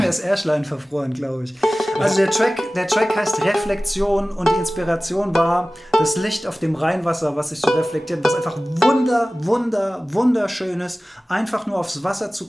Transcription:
0.00 2.24 E5 medium
1.63 1.71 A4 medium
1.73 1.79 A4 soft
1.80 1.86 A4 medium
1.88 1.94 A4 soft
1.95 2.03 A4 soft
2.05 2.10 A4 soft
2.11 2.15 A4 soft
2.17 2.26 A4 soft
2.28 2.34 A4 soft
2.35 2.42 A4 soft
2.43 2.51 A4 soft
2.59 2.89 B4 medium
2.92 2.99 A4 medium
3.02 3.08 A4 soft
3.10 3.16 A4 soft
3.17 3.24 A4 soft
3.27 3.32 A4 soft
3.33 3.40 A4 soft
3.41 3.48 A4 soft
3.54 4.41 G#4 medium
4.46 5.29 A4 medium
5.35 5.89 B4 medium
5.94 7.58 A4 medium
7.64 8.22 B4 medium
7.64 7.67 D#5 medium
8.25 8.80 B4 medium
8.82 9.86 A4 medium

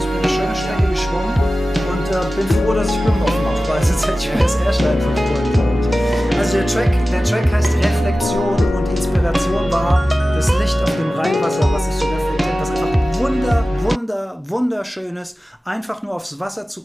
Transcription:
0.00 0.76 F#1 loud
0.00 2.47 D#3 medium
0.00 1.32 F#3 medium
0.00 2.47 F#3 medium
0.00 1.33 C#4 medium
0.00 4.74 C#4 medium
0.00 0.24 A#4 medium
0.00 1.34 A#4 medium
0.00 1.34 F5 medium
0.00 2.47 F5 medium
0.24 1.71 F#4 medium
0.24 snare loud
0.61 closed hi-hat medium
0.79 1.34 F1 loud
0.79 kick loud
0.98 2.84 A#5 medium
0.98 closed hi-hat medium
1.36 2.46 F#1 loud
1.36 2.51 F#3 medium
1.36 2.51 C#4 medium
1.36 2.50 G#4 medium
1.36 2.51 F5 medium
1.36 kick medium
1.74 snare loud
1.74 closed hi-hat medium
2.13 closed hi-hat medium
2.22 closed hi-hat medium
2.32 closed hi-hat soft
2.41 closed hi-hat soft
2.50 3.05 F1 loud
2.50 4.76 D#3 medium
2.50 4.74 F3 medium
2.50 5.51 A3 medium
2.50 4.75 A3 medium
2.50 4.75 D#4 medium
2.50 4.76 F4 medium
2.50 4.75 G#4 medium
2.50 4.76 C#5 medium
2.50 kick loud
2.50 closed hi-hat medium
2.88 4.98 G#5 medium
2.88 closed hi-hat medium
3.08 3.66 G#1 loud
3.08 kick medium
3.27 3.84 C#5 loud
3.27 snare loud
3.65 3.82 F#1 loud
3.65 closed hi-hat medium
3.83 4.23 F1 loud
3.83 4.03 B4 loud
3.83 kick loud
4.03 4.13 D#5 loud
4.03 closed hi-hat medium
4.22 4.39 D#1 loud
4.40 5.50 B1 loud
4.40 4.94 C#5 loud
4.40 kick medium
4.78 5.55 B2 medium
4.78 5.54 C#3 medium
4.78 5.55 A3 medium
4.78 5.54 B3 medium
4.78 5.54 D#4 medium
4.78 5.55 D#4 medium
4.78 4.86 C5 medium
4.78 snare loud
4.78 closed hi-hat medium
4.87 5.59 C#5 medium
4.94 5.13 B4 loud
5.16 5.92 G#4 medium
5.16 closed hi-hat medium
5.26 closed hi-hat medium
5.35 closed hi-hat soft
5.45 closed hi-hat soft
5.54 6.83 A#1 loud
5.54 8.16 A#2 medium
5.54 11.20 A#2 medium
5.54 8.55 G#3 medium
5.54 8.16 G#3 medium
5.54 8.55 B3 medium
5.54 8.18 B3 medium
5.54 8.55 D4 medium
5.54 8.17 D4 medium
5.54 kick loud
5.54 closed hi-hat medium
5.92 6.32 A#4 medium
5.92 8.02 D5 medium
5.92 closed hi-hat medium
6.13 cross-stick medium
6.31 7.79 F4 medium
6.31 snare loud
6.68 closed hi-hat medium
6.87 7.27 A#1 loud
6.87 kick loud
7.06 closed hi-hat medium
7.26 7.43 A#2 loud
7.44 8.17 D2 loud
7.44 kick medium
7.65 cross-stick loud
7.82 8.92 F5 medium
7.82 snare loud
7.82 closed hi-hat medium
8.20 8.58 A#2 medium
8.20 8.59 G#3 medium
8.20 8.59 D4 medium
8.20 8.59 B4 medium
8.20 8.92 A#5 medium
8.20 closed hi-hat medium
8.57 9.13 F#1 loud
8.57 11.22 C#3 medium
8.57 11.20 F#3 medium
8.57 11.21 F#3 medium
8.57 11.20 C#4 medium
8.57 11.21 F4 medium
8.57 11.21 A#4 medium
8.57 kick loud
8.57 closed hi-hat medium
8.96 closed hi-hat medium
9.15 9.74 F#1 loud
9.15 kick medium
9.35 10.11 C#5 loud
9.35 snare loud
9.72 9.90 G#1 loud
9.72 11.58 C#6 medium
9.72 closed hi-hat medium
9.90 10.45 C#2 loud
9.90 kick loud
9.96 11.79 F6 medium
10.10 10.46 D#5 loud
10.10 closed hi-hat medium
10.20 12.01 F#6 medium
10.47 10.84 A#1 loud
10.47 11.27 C#5 loud
10.47 kick medium
10.86 snare loud
10.86 closed hi-hat medium
11.23 13.96 D#3 medium
11.23 13.96 F#3 medium
11.23 13.96 C#4 medium
11.23 13.96 F#4 medium
11.23 11.82 G#4 medium
11.23 11.32 G#4 medium
11.23 closed hi-hat medium
11.33 13.96 A#4 medium
11.33 closed hi-hat medium
11.43 closed hi-hat soft
11.53 closed hi-hat soft
11.62 12.91 F#1 loud
11.62 13.72 A#5 medium
11.62 kick loud
11.62 closed hi-hat medium
11.82 12.01 F#4 medium
12.00 12.39 A#4 loud
12.00 closed hi-hat medium
12.39 13.86 F#4 medium
12.39 snare loud
12.76 13.96 F5 medium
12.76 closed hi-hat medium
12.94 13.49 F1 loud
12.94 kick loud
13.14 closed hi-hat medium
13.51 13.96 F#1 loud
13.51 kick medium
13.90 snare loud
13.90 closed hi-hat medium

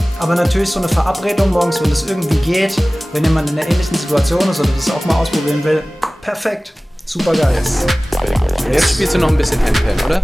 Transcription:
0.00 5.57 C4 medium
0.00 5.57 G#4 medium
0.00 5.57 F5 medium
0.00 5.57 C6 medium
0.00 riser medium
0.14 shaker soft
0.22 open hi-hat medium
0.36 0.48 C5 medium
0.36 closed hi-hat medium
0.36 shaker medium
0.45 kick loud
0.45 snare soft
0.45 closed hi-hat medium
0.45 shaker medium
0.59 closed hi-hat soft
0.59 shaker soft
0.68 open hi-hat loud
0.83 closed hi-hat medium
0.83 shaker medium
0.91 kick loud
0.91 snare medium
0.91 closed hi-hat medium
0.91 shaker medium
1.07 shaker soft
1.15 open hi-hat loud
1.29 1.35 G#4 medium
1.29 closed hi-hat medium
1.29 shaker medium
1.38 1.47 G#4 medium
1.38 kick loud
1.38 snare medium
1.38 closed hi-hat medium
1.38 shaker medium
1.52 1.99 A#4 loud
1.52 closed hi-hat soft
1.52 shaker soft
1.61 open hi-hat loud
1.76 cross-stick medium
1.76 closed hi-hat medium
1.76 shaker medium
1.85 kick loud
1.85 snare medium
1.85 closed hi-hat medium
1.85 shaker medium
1.99 closed hi-hat soft
1.99 shaker soft
2.08 open hi-hat loud
2.22 2.28 G#4 medium
2.22 open hi-hat medium
2.22 shaker medium
2.31 2.40 G#4 medium
2.31 kick loud
2.31 snare medium
2.31 closed hi-hat medium
2.31 shaker medium
2.45 closed hi-hat soft
2.45 shaker soft
2.54 open hi-hat loud
2.69 closed hi-hat medium
2.69 shaker medium
2.78 2.87 A#4 medium
2.78 kick loud
2.78 snare medium
2.78 closed hi-hat medium
2.78 shaker soft
2.92 2.98 A#4 medium
2.92 shaker soft
3.01 open hi-hat loud
3.15 closed hi-hat medium
3.15 shaker medium
3.24 kick loud
3.24 snare medium
3.24 open hi-hat medium
3.24 shaker medium
3.38 closed hi-hat soft
3.38 shaker soft
3.47 open hi-hat loud
3.62 cross-stick medium
3.62 closed hi-hat medium
3.62 shaker medium
3.71 kick loud
3.71 snare medium
3.71 closed hi-hat medium
3.71 shaker medium
3.86 shaker soft
3.94 snare medium
3.94 open hi-hat loud
4.08 closed hi-hat medium
4.08 shaker medium
4.17 kick loud
4.17 snare medium
4.17 closed hi-hat medium
4.17 shaker medium
4.32 closed hi-hat soft
4.32 shaker soft
4.40 snare medium
4.40 open hi-hat loud
4.55 closed hi-hat medium
4.55 shaker medium
4.64 kick loud
4.64 snare medium
4.64 closed hi-hat medium
4.64 shaker medium
4.79 shaker soft
4.87 snare medium
4.87 open hi-hat loud
5.01 closed hi-hat medium
5.01 shaker medium
5.10 kick loud
5.10 snare medium
5.10 closed hi-hat medium
5.10 shaker medium
5.24 closed hi-hat soft
5.24 shaker soft
5.33 snare medium
5.33 open hi-hat loud
5.48 closed hi-hat soft
5.48 shaker medium
7.19 snare medium
7.34 snare medium
7.43 7.88 F1 loud
7.43 kick loud
7.43 closed hi-hat medium
7.43 crash loud
7.43 impact medium
7.43 shaker soft
7.57 cross-stick medium
7.66 cross-stick medium
7.66 open hi-hat loud
7.66 shaker medium
7.80 7.92 C5 medium
7.80 open hi-hat medium
7.80 shaker soft
7.89 kick loud
7.89 clap loud
7.89 closed hi-hat medium
7.89 shaker soft
8.04 closed hi-hat soft
8.12 8.25 F1 loud
8.12 open hi-hat loud
8.12 shaker medium
8.27 8.58 F1 loud
8.27 closed hi-hat medium
8.27 shaker soft
8.36 kick loud
8.36 closed hi-hat medium
8.36 shaker soft
8.59 8.94 F1 loud
8.59 open hi-hat loud
8.59 shaker medium
8.73 8.79 G#4 medium
8.73 closed hi-hat medium
8.73 shaker soft
8.82 8.91 G#4 medium
8.82 kick loud
8.82 clap loud
8.82 closed hi-hat medium
8.82 shaker soft
8.97 9.18 F1 medium
8.97 9.43 A#4 loud
8.97 closed hi-hat soft
9.05 open hi-hat loud
9.05 shaker medium
9.20 9.51 D#1 loud
9.20 closed hi-hat medium
9.20 shaker soft
9.29 kick loud
9.29 closed hi-hat medium
9.29 shaker soft
9.43 cross-stick medium
9.43 closed hi-hat soft
9.52 9.97 F1 loud
9.52 cross-stick medium
9.52 open hi-hat loud
9.52 shaker medium
9.66 9.72 G#4 medium
9.66 open hi-hat medium
9.66 shaker soft
9.75 9.85 G#4 medium
9.75 kick loud
9.75 clap loud
9.75 closed hi-hat medium
9.75 shaker soft
9.90 closed hi-hat soft
9.98 10.11 F1 loud
9.98 clap medium
9.98 open hi-hat loud
9.98 shaker medium

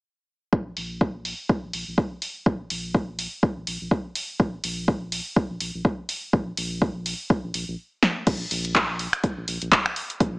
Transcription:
0.53 0.71 A#1 loud
0.53 kick loud
0.77 1.33 A#1 loud
0.77 open hi-hat loud
1.01 kick loud
1.25 open hi-hat medium
1.49 kick loud
1.63 1.71 A#1 medium
1.73 1.83 A#1 loud
1.73 open hi-hat loud
1.87 1.95 A#1 medium
1.98 kick loud
2.22 open hi-hat medium
2.46 2.65 A#1 loud
2.46 kick loud
2.70 3.26 A#1 loud
2.70 open hi-hat loud
2.94 kick loud
3.19 open hi-hat medium
3.43 kick loud
3.57 3.64 A#1 medium
3.67 3.77 A#1 medium
3.67 open hi-hat loud
3.81 3.88 A#1 medium
3.91 kick loud
4.15 open hi-hat loud
4.40 4.58 A#1 loud
4.40 kick loud
4.64 5.20 A#1 loud
4.64 open hi-hat loud
4.88 kick loud
5.12 open hi-hat loud
5.36 kick loud
5.50 5.58 A#1 loud
5.60 5.71 A#1 medium
5.60 open hi-hat loud
5.74 5.82 A#1 medium
5.85 kick loud
6.09 open hi-hat medium
6.33 6.52 A#1 loud
6.33 kick loud
6.57 7.13 A#1 loud
6.57 open hi-hat loud
6.82 kick loud
7.06 open hi-hat medium
7.30 kick loud
7.44 7.51 A#1 medium
7.54 7.64 A#1 medium
7.54 open hi-hat loud
7.68 7.76 A#1 medium
8.03 snare medium
8.27 8.45 A#1 loud
8.27 kick loud
8.27 closed hi-hat medium
8.27 crash medium
8.51 9.07 A#1 loud
8.51 open hi-hat loud
8.65 closed hi-hat medium
8.75 kick loud
8.75 clap loud
8.99 open hi-hat medium
9.13 finger snap medium
9.13 closed hi-hat medium
9.24 kick loud
9.24 closed hi-hat medium
9.37 9.45 A#1 medium
9.48 9.58 A#1 medium
9.48 open hi-hat loud
9.62 9.69 A#1 medium
9.62 closed hi-hat medium
9.72 kick loud
9.72 clap loud
9.72 closed hi-hat medium
9.86 finger snap medium
9.96 open hi-hat medium
10.10 closed hi-hat medium
10.20 10.39 A#1 loud
10.20 kick loud
10.20 closed hi-hat medium

